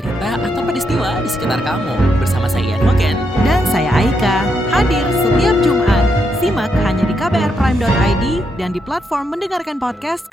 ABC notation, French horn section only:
X:1
M:7/8
L:1/8
Q:1/4=108
K:Bbphr
V:1 name="French horn section"
F3 E4 | D2 D2 G3 | ^F4 =F3 | F2 E2 z3 |
B, z6 |]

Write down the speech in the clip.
berita atau peristiwa di sekitar kamu. Bersama saya Ian Hogan. Dan saya Aika, hadir setiap Jumat. Simak hanya di kbrprime.id dan di platform mendengarkan podcast